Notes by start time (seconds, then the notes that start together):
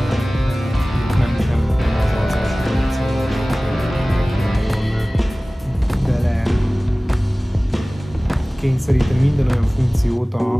0.09 C2 C3 C4, snare, open hi-hat
0.54 open hi-hat
0.73 D1 D2 D3, kick, open hi-hat
1.17 C2 C3 C4, kick, open hi-hat
1.36 D1 D2, snare, open hi-hat
1.79 D1 D2 D3, kick, open hi-hat
2.00 D1 D2 D3, kick, open hi-hat
2.44 open hi-hat
2.63 C2 C3 C4, snare, open hi-hat
3.08 open hi-hat
3.27 F1 F2 F3, snare
3.52 snare
3.70 D1 D2 D3, high tom
3.82 high tom
3.91 F1 F2 F3, mid tom
4.14 mid tom
4.33 G1 G2 G3, floor tom
4.45 floor tom
4.55 D1, kick, crash
5.18 D1, snare, open hi-hat
5.60 D1
5.82 D1, kick, open hi-hat
6.24 D1
6.44 D1, snare, open hi-hat
6.88 D1, kick
7.09 D1, kick, open hi-hat
7.72 D2, snare, open hi-hat
8.14 D1
8.26 kick
8.36 D1, kick, open hi-hat
8.78 D2
8.99 D1, snare, open hi-hat
9.42 kick
9.63 D1, kick, open hi-hat